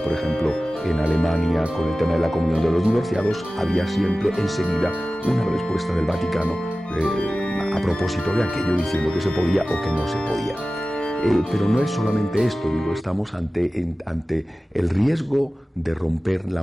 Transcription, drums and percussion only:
0.76 tambourine
1.06 tambourine
1.36 tambourine
1.66 tambourine
2.55 tambourine
2.85 tambourine
3.14 tambourine
3.44 tambourine
4.34 tambourine
4.64 tambourine
4.93 tambourine
5.23 tambourine
6.12 tambourine
6.41 tambourine
6.71 tambourine
7.01 tambourine
7.90 tambourine
8.20 tambourine
8.49 tambourine
8.78 tambourine
9.68 tambourine
9.97 tambourine
10.27 tambourine
10.57 tambourine
11.47 tambourine
11.77 tambourine
12.07 tambourine
12.37 tambourine

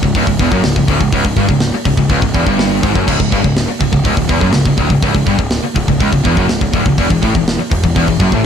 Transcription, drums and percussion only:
0.03 kick
0.15 kick, open hi-hat
0.27 kick
0.39 kick, open hi-hat
0.52 kick
0.64 snare, open hi-hat
0.76 kick
0.88 kick, open hi-hat
1.01 kick
1.13 kick, open hi-hat
1.25 kick
1.36 kick, open hi-hat
1.49 kick
1.60 snare, open hi-hat
1.85 kick, open hi-hat
1.97 kick
2.09 kick, open hi-hat
2.22 kick
2.34 kick, open hi-hat
2.47 kick
2.59 snare, open hi-hat
2.83 kick, open hi-hat
2.95 kick
3.08 kick, crash
3.20 kick
3.32 kick, open hi-hat
3.44 kick
3.56 snare, open hi-hat
3.81 kick, open hi-hat
3.93 kick
4.05 kick, open hi-hat
4.17 kick
4.29 kick, open hi-hat
4.41 kick
4.52 snare, open hi-hat
4.65 kick
4.77 kick, open hi-hat
4.90 kick
5.02 kick, open hi-hat
5.15 kick
5.26 kick, open hi-hat
5.39 kick
5.50 snare, open hi-hat
5.76 kick, open hi-hat
5.88 kick
6.00 kick, open hi-hat
6.13 kick
6.25 kick, open hi-hat
6.37 kick
6.49 snare, open hi-hat
6.61 kick
6.73 kick, open hi-hat
6.86 kick
6.98 kick, open hi-hat
7.10 kick
7.23 kick, open hi-hat
7.35 kick
7.48 snare, open hi-hat
7.71 kick, open hi-hat
7.84 kick
7.96 kick, open hi-hat
8.08 kick
8.20 kick, open hi-hat
8.32 kick

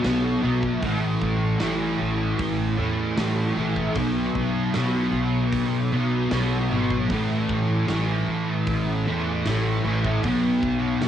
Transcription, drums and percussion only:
0.04 snare, open hi-hat
0.63 kick
0.83 kick, open hi-hat
1.22 kick
1.60 snare, open hi-hat
2.39 kick, open hi-hat
3.18 snare, open hi-hat
3.76 kick
3.95 kick, open hi-hat
4.35 kick
4.74 snare, open hi-hat
5.52 kick, open hi-hat
6.31 snare, open hi-hat
6.90 kick
7.09 kick, open hi-hat
7.49 kick
7.88 snare, open hi-hat
8.66 kick, open hi-hat
9.46 snare, open hi-hat
10.05 kick
10.23 kick, open hi-hat
10.63 kick
11.02 snare, open hi-hat

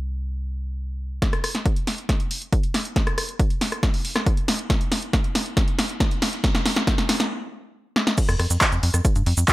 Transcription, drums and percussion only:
1.22 kick, snare, closed hi-hat
1.33 cross-stick, closed hi-hat
1.44 cross-stick, open hi-hat
1.55 snare, closed hi-hat
1.66 kick, closed hi-hat
1.76 closed hi-hat
1.87 snare, open hi-hat
1.98 closed hi-hat
2.09 kick, snare, closed hi-hat
2.20 closed hi-hat
2.31 open hi-hat
2.42 closed hi-hat
2.53 kick, closed hi-hat
2.63 closed hi-hat
2.74 snare, open hi-hat
2.85 closed hi-hat
2.96 kick, snare, closed hi-hat
3.07 cross-stick, closed hi-hat
3.18 cross-stick, open hi-hat
3.29 closed hi-hat
3.40 kick, closed hi-hat
3.50 closed hi-hat
3.61 snare, open hi-hat
3.72 cross-stick, closed hi-hat
3.83 kick, snare, closed hi-hat
3.94 open hi-hat
4.05 open hi-hat
4.16 cross-stick, snare, closed hi-hat
4.26 kick, closed hi-hat
4.37 closed hi-hat
4.48 snare, open hi-hat
4.59 closed hi-hat
4.70 kick, snare, closed hi-hat
4.81 closed hi-hat
4.92 snare, open hi-hat
5.03 closed hi-hat
5.13 kick, snare, closed hi-hat
5.24 closed hi-hat
5.35 snare, open hi-hat
5.46 closed hi-hat
5.57 kick, snare, closed hi-hat
5.68 closed hi-hat
5.79 snare, open hi-hat
5.89 closed hi-hat
6.00 kick, snare, closed hi-hat
6.11 closed hi-hat
6.22 snare, open hi-hat
6.33 closed hi-hat
6.44 kick, snare, closed hi-hat
6.55 snare, closed hi-hat
6.66 snare, open hi-hat
6.76 snare, closed hi-hat
6.87 kick, snare, closed hi-hat
6.98 snare, closed hi-hat
7.09 snare, open hi-hat
7.20 snare
7.96 snare
8.07 snare
8.18 kick, closed hi-hat, crash, shaker
8.29 cross-stick, closed hi-hat, shaker
8.39 cross-stick, open hi-hat
8.50 closed hi-hat, shaker
8.61 kick, clap, closed hi-hat, shaker
8.72 closed hi-hat, shaker
8.83 open hi-hat
8.94 cross-stick, closed hi-hat, shaker
9.05 kick, closed hi-hat, shaker
9.16 closed hi-hat, shaker
9.26 open hi-hat
9.37 closed hi-hat, shaker
9.48 kick, clap, closed hi-hat, shaker

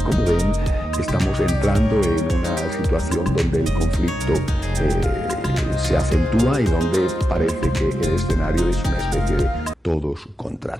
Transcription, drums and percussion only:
0.12 kick, cabasa
0.27 cabasa
0.40 cabasa
0.54 cabasa
0.66 kick, cabasa
0.93 cabasa, low woodblock
1.08 cabasa, low woodblock
1.21 kick, clap, cabasa
1.36 cabasa
1.49 cabasa
1.63 cabasa
1.75 kick, cabasa
2.03 cabasa
2.18 cabasa
2.30 kick, cabasa
2.45 cabasa
2.58 cabasa
2.72 cabasa
2.84 kick, cabasa
2.99 cabasa
3.11 cabasa, low woodblock
3.26 cabasa, low woodblock
3.39 kick, clap, cabasa
3.54 cabasa
3.67 cabasa
3.81 cabasa
3.93 kick, cabasa
4.21 cabasa
4.35 cabasa
4.48 kick, cabasa
4.63 cabasa
4.76 cabasa
4.90 cabasa
5.03 kick, cabasa
5.30 cabasa, low woodblock
5.44 cabasa, low woodblock
5.57 kick, clap, cabasa
5.72 cabasa
5.85 cabasa
6.00 cabasa
6.12 kick, cabasa
6.40 cabasa
6.54 cabasa
6.66 kick, cabasa
6.81 cabasa
6.94 cabasa
7.09 cabasa
7.21 kick, cabasa
7.48 cabasa, low woodblock
7.63 cabasa, low woodblock
7.75 kick, clap, cabasa
7.91 cabasa
8.04 cabasa
8.18 cabasa
8.30 kick, cabasa
8.58 cabasa
8.73 cabasa
8.84 kick, cabasa
9.00 cabasa
9.12 cabasa
9.27 cabasa
9.39 kick, cabasa
9.66 cabasa, low woodblock

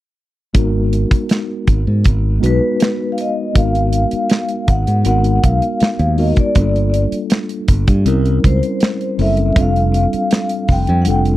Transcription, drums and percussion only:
0.55 kick, closed hi-hat
0.93 closed hi-hat
1.11 kick, closed hi-hat
1.29 snare, closed hi-hat
1.67 kick, closed hi-hat
2.04 kick, closed hi-hat
2.44 closed hi-hat
2.80 snare, closed hi-hat
3.18 closed hi-hat
3.55 kick, closed hi-hat
3.75 closed hi-hat
3.93 closed hi-hat
4.11 closed hi-hat
4.30 snare, closed hi-hat
4.49 closed hi-hat
4.68 kick, closed hi-hat
4.87 closed hi-hat
5.05 closed hi-hat
5.24 closed hi-hat
5.44 kick, closed hi-hat
5.62 closed hi-hat
5.80 snare, closed hi-hat
5.99 closed hi-hat
6.18 open hi-hat
6.36 kick, closed hi-hat
6.55 kick, closed hi-hat
6.76 closed hi-hat
6.94 closed hi-hat
7.12 closed hi-hat
7.30 snare, closed hi-hat
7.49 closed hi-hat
7.68 kick, closed hi-hat
7.87 kick, closed hi-hat
8.06 closed hi-hat
8.26 closed hi-hat
8.44 kick, closed hi-hat
8.63 closed hi-hat
8.80 snare, closed hi-hat
9.01 closed hi-hat
9.19 open hi-hat
9.37 closed hi-hat
9.56 kick, closed hi-hat
9.76 closed hi-hat
9.94 closed hi-hat
10.13 closed hi-hat
10.31 snare, closed hi-hat
10.49 closed hi-hat
10.68 kick, open hi-hat
10.87 closed hi-hat
11.05 closed hi-hat
11.25 closed hi-hat

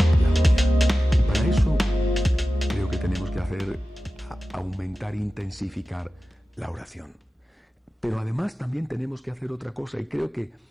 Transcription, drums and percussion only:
0.13 kick
0.36 closed hi-hat
0.45 kick, closed hi-hat
0.58 closed hi-hat
0.81 closed hi-hat
0.90 snare, closed hi-hat
1.12 kick, closed hi-hat
1.35 closed hi-hat
1.57 kick
1.80 snare, closed hi-hat
2.16 closed hi-hat
2.25 kick, closed hi-hat
2.38 closed hi-hat
2.61 closed hi-hat
2.70 snare, closed hi-hat
2.93 closed hi-hat
3.06 kick
3.15 closed hi-hat
3.38 kick
3.60 snare, closed hi-hat
3.74 kick
3.96 closed hi-hat
4.05 kick, closed hi-hat
4.19 closed hi-hat
4.41 closed hi-hat
4.50 snare, closed hi-hat
4.73 kick, closed hi-hat
4.96 closed hi-hat
5.18 kick
5.41 snare, closed hi-hat
5.77 closed hi-hat
5.86 kick, closed hi-hat
5.99 closed hi-hat
6.22 closed hi-hat
6.31 snare, closed hi-hat
6.53 closed hi-hat
6.67 kick
6.76 closed hi-hat
6.99 kick
7.21 snare, closed hi-hat
7.35 kick
7.57 closed hi-hat

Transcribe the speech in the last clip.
la unidad. Y para eso creo que tenemos que hacer aumentar, intensificar la oración. Pero además también tenemos que hacer otra cosa y creo que